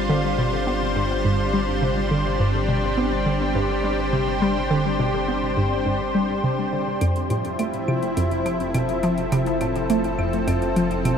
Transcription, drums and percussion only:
0, 0, Header, 1, 2, 480
1, 0, Start_track
1, 0, Tempo, 576923
1, 76, Time_signature, 4, 2, 24, 8
1, 9297, End_track
2, 0, Start_track
2, 0, Title_t, "Drums"
2, 5834, Note_on_c, 9, 42, 86
2, 5834, Note_on_c, 9, 75, 76
2, 5918, Note_off_c, 9, 42, 0
2, 5918, Note_off_c, 9, 75, 0
2, 5955, Note_on_c, 9, 42, 37
2, 6039, Note_off_c, 9, 42, 0
2, 6075, Note_on_c, 9, 42, 61
2, 6075, Note_on_c, 9, 75, 42
2, 6158, Note_off_c, 9, 42, 0
2, 6158, Note_off_c, 9, 75, 0
2, 6196, Note_on_c, 9, 42, 38
2, 6279, Note_off_c, 9, 42, 0
2, 6315, Note_on_c, 9, 42, 83
2, 6315, Note_on_c, 9, 75, 73
2, 6399, Note_off_c, 9, 42, 0
2, 6399, Note_off_c, 9, 75, 0
2, 6436, Note_on_c, 9, 42, 36
2, 6519, Note_off_c, 9, 42, 0
2, 6557, Note_on_c, 9, 75, 78
2, 6641, Note_off_c, 9, 75, 0
2, 6677, Note_on_c, 9, 42, 36
2, 6761, Note_off_c, 9, 42, 0
2, 6797, Note_on_c, 9, 42, 90
2, 6797, Note_on_c, 9, 75, 45
2, 6880, Note_off_c, 9, 42, 0
2, 6880, Note_off_c, 9, 75, 0
2, 6917, Note_on_c, 9, 42, 35
2, 7000, Note_off_c, 9, 42, 0
2, 7037, Note_on_c, 9, 42, 61
2, 7037, Note_on_c, 9, 75, 77
2, 7121, Note_off_c, 9, 42, 0
2, 7121, Note_off_c, 9, 75, 0
2, 7157, Note_on_c, 9, 42, 36
2, 7240, Note_off_c, 9, 42, 0
2, 7276, Note_on_c, 9, 42, 86
2, 7276, Note_on_c, 9, 75, 78
2, 7359, Note_off_c, 9, 42, 0
2, 7359, Note_off_c, 9, 75, 0
2, 7395, Note_on_c, 9, 42, 37
2, 7479, Note_off_c, 9, 42, 0
2, 7513, Note_on_c, 9, 42, 60
2, 7513, Note_on_c, 9, 75, 43
2, 7597, Note_off_c, 9, 42, 0
2, 7597, Note_off_c, 9, 75, 0
2, 7635, Note_on_c, 9, 42, 37
2, 7718, Note_off_c, 9, 42, 0
2, 7755, Note_on_c, 9, 42, 89
2, 7755, Note_on_c, 9, 75, 75
2, 7838, Note_off_c, 9, 42, 0
2, 7838, Note_off_c, 9, 75, 0
2, 7874, Note_on_c, 9, 42, 39
2, 7957, Note_off_c, 9, 42, 0
2, 7994, Note_on_c, 9, 42, 65
2, 7994, Note_on_c, 9, 75, 76
2, 8077, Note_off_c, 9, 42, 0
2, 8077, Note_off_c, 9, 75, 0
2, 8116, Note_on_c, 9, 42, 39
2, 8200, Note_off_c, 9, 42, 0
2, 8234, Note_on_c, 9, 42, 87
2, 8234, Note_on_c, 9, 75, 43
2, 8318, Note_off_c, 9, 42, 0
2, 8318, Note_off_c, 9, 75, 0
2, 8355, Note_on_c, 9, 42, 37
2, 8439, Note_off_c, 9, 42, 0
2, 8476, Note_on_c, 9, 75, 78
2, 8559, Note_off_c, 9, 75, 0
2, 8596, Note_on_c, 9, 42, 36
2, 8679, Note_off_c, 9, 42, 0
2, 8716, Note_on_c, 9, 42, 90
2, 8716, Note_on_c, 9, 75, 79
2, 8799, Note_off_c, 9, 42, 0
2, 8799, Note_off_c, 9, 75, 0
2, 8836, Note_on_c, 9, 42, 38
2, 8919, Note_off_c, 9, 42, 0
2, 8955, Note_on_c, 9, 42, 64
2, 8955, Note_on_c, 9, 75, 45
2, 9038, Note_off_c, 9, 42, 0
2, 9038, Note_off_c, 9, 75, 0
2, 9076, Note_on_c, 9, 42, 39
2, 9159, Note_off_c, 9, 42, 0
2, 9195, Note_on_c, 9, 42, 90
2, 9195, Note_on_c, 9, 75, 80
2, 9278, Note_off_c, 9, 42, 0
2, 9278, Note_off_c, 9, 75, 0
2, 9297, End_track
0, 0, End_of_file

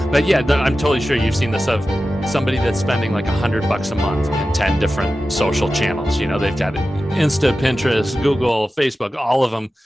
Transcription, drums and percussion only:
0, 0, Header, 1, 2, 480
1, 0, Start_track
1, 0, Key_signature, -1, "minor"
1, 0, Tempo, 697674
1, 810, Time_signature, 4, 2, 24, 8
1, 5842, End_track
2, 0, Start_track
2, 0, Title_t, "Taiko and cinematic ensemble drums"
2, 328, Note_on_c, 9, 41, 84
2, 397, Note_off_c, 9, 41, 0
2, 568, Note_on_c, 9, 43, 59
2, 637, Note_off_c, 9, 43, 0
2, 807, Note_on_c, 9, 41, 106
2, 876, Note_off_c, 9, 41, 0
2, 930, Note_on_c, 9, 43, 46
2, 999, Note_off_c, 9, 43, 0
2, 1167, Note_on_c, 9, 43, 54
2, 1236, Note_off_c, 9, 43, 0
2, 1286, Note_on_c, 9, 41, 73
2, 1354, Note_off_c, 9, 41, 0
2, 1405, Note_on_c, 9, 43, 47
2, 1474, Note_off_c, 9, 43, 0
2, 1768, Note_on_c, 9, 41, 91
2, 1836, Note_off_c, 9, 41, 0
2, 1887, Note_on_c, 9, 43, 50
2, 1956, Note_off_c, 9, 43, 0
2, 2245, Note_on_c, 9, 41, 94
2, 2313, Note_off_c, 9, 41, 0
2, 2485, Note_on_c, 9, 43, 62
2, 2554, Note_off_c, 9, 43, 0
2, 2725, Note_on_c, 9, 41, 108
2, 2794, Note_off_c, 9, 41, 0
2, 2847, Note_on_c, 9, 43, 47
2, 2915, Note_off_c, 9, 43, 0
2, 3089, Note_on_c, 9, 43, 47
2, 3158, Note_off_c, 9, 43, 0
2, 3206, Note_on_c, 9, 41, 78
2, 3275, Note_off_c, 9, 41, 0
2, 3332, Note_on_c, 9, 43, 44
2, 3400, Note_off_c, 9, 43, 0
2, 3691, Note_on_c, 9, 41, 72
2, 3760, Note_off_c, 9, 41, 0
2, 3812, Note_on_c, 9, 43, 47
2, 3881, Note_off_c, 9, 43, 0
2, 4173, Note_on_c, 9, 41, 78
2, 4242, Note_off_c, 9, 41, 0
2, 4415, Note_on_c, 9, 43, 59
2, 4483, Note_off_c, 9, 43, 0
2, 4651, Note_on_c, 9, 41, 97
2, 4720, Note_off_c, 9, 41, 0
2, 4775, Note_on_c, 9, 43, 41
2, 4844, Note_off_c, 9, 43, 0
2, 5014, Note_on_c, 9, 43, 41
2, 5083, Note_off_c, 9, 43, 0
2, 5134, Note_on_c, 9, 41, 76
2, 5202, Note_off_c, 9, 41, 0
2, 5255, Note_on_c, 9, 43, 43
2, 5324, Note_off_c, 9, 43, 0
2, 5612, Note_on_c, 9, 41, 76
2, 5681, Note_off_c, 9, 41, 0
2, 5731, Note_on_c, 9, 43, 43
2, 5800, Note_off_c, 9, 43, 0
2, 5842, End_track
0, 0, End_of_file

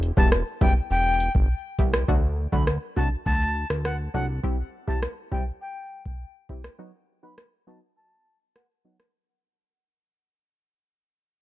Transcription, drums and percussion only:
0, 0, Header, 1, 2, 480
1, 0, Start_track
1, 0, Tempo, 588235
1, 1700, Time_signature, 4, 2, 24, 8
1, 9318, End_track
2, 0, Start_track
2, 0, Title_t, "Drums"
2, 22, Note_on_c, 9, 42, 74
2, 103, Note_off_c, 9, 42, 0
2, 140, Note_on_c, 9, 36, 89
2, 222, Note_off_c, 9, 36, 0
2, 261, Note_on_c, 9, 37, 94
2, 343, Note_off_c, 9, 37, 0
2, 500, Note_on_c, 9, 36, 91
2, 500, Note_on_c, 9, 42, 74
2, 581, Note_off_c, 9, 42, 0
2, 582, Note_off_c, 9, 36, 0
2, 981, Note_on_c, 9, 42, 77
2, 1063, Note_off_c, 9, 42, 0
2, 1101, Note_on_c, 9, 36, 90
2, 1182, Note_off_c, 9, 36, 0
2, 1458, Note_on_c, 9, 36, 95
2, 1458, Note_on_c, 9, 42, 67
2, 1539, Note_off_c, 9, 36, 0
2, 1540, Note_off_c, 9, 42, 0
2, 1580, Note_on_c, 9, 37, 100
2, 1661, Note_off_c, 9, 37, 0
2, 1700, Note_on_c, 9, 36, 108
2, 1782, Note_off_c, 9, 36, 0
2, 2060, Note_on_c, 9, 36, 87
2, 2141, Note_off_c, 9, 36, 0
2, 2181, Note_on_c, 9, 37, 91
2, 2262, Note_off_c, 9, 37, 0
2, 2420, Note_on_c, 9, 36, 96
2, 2502, Note_off_c, 9, 36, 0
2, 2662, Note_on_c, 9, 36, 95
2, 2744, Note_off_c, 9, 36, 0
2, 3021, Note_on_c, 9, 37, 93
2, 3103, Note_off_c, 9, 37, 0
2, 3142, Note_on_c, 9, 37, 85
2, 3223, Note_off_c, 9, 37, 0
2, 3621, Note_on_c, 9, 36, 112
2, 3702, Note_off_c, 9, 36, 0
2, 3980, Note_on_c, 9, 36, 89
2, 4061, Note_off_c, 9, 36, 0
2, 4101, Note_on_c, 9, 37, 93
2, 4182, Note_off_c, 9, 37, 0
2, 4340, Note_on_c, 9, 36, 91
2, 4422, Note_off_c, 9, 36, 0
2, 4941, Note_on_c, 9, 36, 88
2, 5023, Note_off_c, 9, 36, 0
2, 5298, Note_on_c, 9, 36, 94
2, 5380, Note_off_c, 9, 36, 0
2, 5421, Note_on_c, 9, 37, 91
2, 5503, Note_off_c, 9, 37, 0
2, 6021, Note_on_c, 9, 37, 93
2, 6102, Note_off_c, 9, 37, 0
2, 6983, Note_on_c, 9, 37, 85
2, 7064, Note_off_c, 9, 37, 0
2, 7341, Note_on_c, 9, 37, 91
2, 7423, Note_off_c, 9, 37, 0
2, 9318, End_track
0, 0, End_of_file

